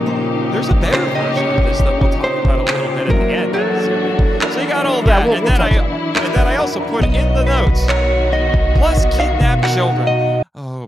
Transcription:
0.00 3.05 A#2 medium
0.00 3.07 C#3 medium
0.00 3.05 F3 medium
0.00 3.06 C#4 medium
0.00 3.06 D#4 medium
0.00 3.07 G4 medium
0.00 3.11 A#4 medium
0.06 3.09 A#3 medium
0.06 0.93 C5 medium
0.71 kick medium
0.93 1.35 C#4 medium
0.93 1.78 G4 medium
0.93 1.15 C5 medium
0.93 clap loud
1.15 1.37 D#5 medium
1.36 2.65 C#4 medium
1.36 2.24 C#5 loud
1.58 kick medium
1.79 2.66 G4 medium
1.79 kick medium
2.01 kick medium
2.24 3.13 C5 medium
2.45 kick medium
2.66 3.19 C#4 medium
2.66 3.19 G4 medium
2.66 3.19 C5 medium
2.66 clap loud
3.07 6.98 E3 medium
3.07 6.09 F#3 medium
3.07 3.53 F#3 medium
3.07 6.11 A#3 medium
3.07 6.98 D4 medium
3.07 6.10 E4 medium
3.07 6.10 F#4 medium
3.07 4.82 F#4 medium
3.07 3.54 A#4 medium
3.07 kick loud
3.12 6.12 D5 medium
3.12 6.12 E5 medium
3.53 7.01 F#3 medium
3.53 4.37 A4 medium
3.53 4.41 A#4 medium
4.19 kick medium
4.40 4.83 D4 medium
4.40 5.26 E4 medium
4.40 6.15 A#4 medium
4.40 clap loud
4.84 6.13 D4 medium
4.84 6.99 E4 medium
5.06 kick loud
5.27 6.14 E4 medium
5.49 kick medium
5.71 kick medium
6.14 7.10 D4 medium
6.14 7.10 E4 medium
6.14 6.36 F#4 medium
6.14 7.04 A#4 medium
6.14 6.36 D5 medium
6.14 clap loud
6.36 6.57 E5 medium
6.36 kick medium
6.58 6.79 A#4 medium
6.58 6.79 F#5 medium
6.80 7.21 D5 medium
6.80 7.21 A#5 medium
6.99 7.64 B1 loud
6.99 10.43 B2 medium
6.99 10.43 D#3 medium
6.99 10.43 F#3 medium
6.99 10.43 B3 medium
6.99 10.43 D#4 medium
6.99 10.43 F#4 medium
6.99 kick loud
7.03 10.43 B4 medium
7.03 10.43 C#5 medium
7.03 7.46 D#5 medium
7.47 7.89 B4 medium
7.67 8.50 B1 medium
7.67 kick medium
7.88 8.32 D#4 medium
7.88 8.74 F#4 medium
7.88 9.62 A#4 medium
7.88 8.33 C#5 medium
7.88 clap loud
8.32 9.62 D#4 medium
8.32 9.19 D#5 medium
8.54 9.37 B1 medium
8.54 kick loud
8.75 9.62 F#4 medium
8.75 kick medium
8.97 kick medium
9.20 9.63 F5 medium
9.41 10.43 B2 loud
9.41 kick medium
9.62 10.43 D#4 medium
9.62 10.43 F#4 medium
9.62 10.43 A#4 medium
9.62 10.07 F#5 loud
9.62 clap loud
10.07 10.43 D#5 loud

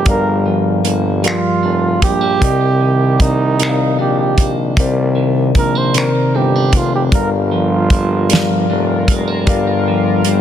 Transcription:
0.00 0.45 F3 medium
0.00 0.05 G3 medium
0.00 0.84 A#3 medium
0.00 1.63 D4 medium
0.00 0.06 G4 medium
0.00 0.14 A#4 medium
0.00 0.08 D5 medium
0.00 2.44 G5 medium
0.05 0.81 G1 medium
0.05 2.42 G2 medium
0.05 0.80 G3 medium
0.05 0.81 G4 medium
0.05 0.13 G#4 medium
0.05 0.82 D5 medium
0.05 0.82 F5 medium
0.05 kick loud
0.05 closed hi-hat medium
0.09 0.45 A#4 medium
0.14 0.84 A#4 medium
0.46 1.22 F3 medium
0.85 1.32 G1 medium
0.85 2.02 A#3 medium
0.85 closed hi-hat medium
1.22 2.49 F3 medium
1.22 1.98 G3 medium
1.22 1.99 F4 medium
1.22 1.98 G4 medium
1.22 1.99 A#4 medium
1.22 1.99 D5 medium
1.22 2.00 F5 medium
1.22 closed hi-hat medium
1.28 finger snap loud
1.63 2.04 F1 medium
1.63 2.83 D4 medium
2.02 2.44 A#1 medium
2.02 2.21 G#3 medium
2.02 3.22 G4 loud
2.02 kick medium
2.02 closed hi-hat medium
2.21 2.49 A#3 soft
2.40 4.01 C2 loud
2.40 3.15 C3 medium
2.40 4.75 C3 medium
2.40 3.16 C4 medium
2.40 3.16 A#4 medium
2.40 3.17 D5 medium
2.40 3.17 D#5 medium
2.40 kick medium
2.40 closed hi-hat medium
2.80 3.58 D#3 medium
3.20 4.37 A#3 medium
3.20 3.99 D#4 medium
3.20 kick medium
3.20 closed hi-hat medium
3.59 4.34 C3 medium
3.59 5.14 D#3 medium
3.59 4.34 C4 medium
3.59 4.34 A#4 medium
3.59 4.35 D5 medium
3.59 3.68 D#5 medium
3.59 closed hi-hat medium
3.63 finger snap loud
3.69 4.39 F5 medium
3.99 4.35 A#1 medium
3.99 6.34 D4 medium
3.99 4.17 G4 medium
4.19 4.55 G4 medium
4.38 4.73 A#1 medium
4.38 5.55 A#3 medium
4.38 kick medium
4.38 closed hi-hat medium
4.77 5.52 C2 loud
4.77 7.12 C3 medium
4.77 5.52 C3 medium
4.77 5.52 C4 medium
4.77 5.53 A#4 medium
4.77 5.53 D5 medium
4.77 kick loud
4.77 closed hi-hat medium
4.81 5.53 C5 loud
5.15 5.94 D#3 soft
5.55 6.07 A#1 medium
5.55 5.75 G#3 medium
5.55 5.79 A#4 medium
5.55 kick medium
5.55 closed hi-hat medium
5.75 6.73 A#3 soft
5.75 5.99 C5 medium
5.94 6.69 C3 medium
5.94 7.21 D#3 medium
5.94 6.69 C4 medium
5.94 6.70 A#4 medium
5.94 6.38 A#4 medium
5.94 6.70 C5 medium
5.94 6.70 D5 medium
5.94 closed hi-hat medium
5.98 finger snap loud
6.34 6.75 G1 medium
6.34 6.56 C4 medium
6.34 6.78 G4 medium
6.56 7.21 D4 medium
6.73 7.08 F1 medium
6.73 7.91 A#3 medium
6.73 kick medium
6.73 closed hi-hat medium
6.77 6.95 F4 medium
6.95 7.03 G4 medium
7.12 8.66 G1 loud
7.12 9.47 G2 medium
7.12 7.86 G3 medium
7.12 10.40 G3 medium
7.12 10.40 F4 medium
7.12 7.87 G4 medium
7.12 7.87 A#4 medium
7.12 10.40 A#4 medium
7.12 7.30 A#4 medium
7.12 7.88 D5 medium
7.12 7.88 F5 medium
7.12 kick loud
7.12 closed hi-hat medium
7.51 8.29 F3 medium
7.51 8.67 F4 medium
7.90 9.08 A#3 medium
7.90 kick loud
7.90 closed hi-hat medium
8.29 9.87 F3 medium
8.29 9.04 G3 medium
8.29 9.04 G4 medium
8.29 9.05 A#4 medium
8.29 9.05 D5 medium
8.29 9.06 F5 medium
8.29 closed hi-hat medium
8.33 snare loud
8.70 9.05 F1 medium
8.70 10.40 D4 medium
9.08 9.44 F1 medium
9.08 9.28 G#3 medium
9.08 kick medium
9.08 closed hi-hat medium
9.28 10.26 A#3 soft
9.45 10.22 G1 medium
9.45 10.40 G2 medium
9.45 10.21 G3 loud
9.45 10.21 G4 medium
9.45 10.22 A#4 medium
9.45 10.22 D5 medium
9.45 10.23 F5 loud
9.45 kick medium
9.45 closed hi-hat medium
9.88 10.40 F3 medium
10.24 10.40 G1 medium
10.24 10.40 A#3 medium
10.24 closed hi-hat medium

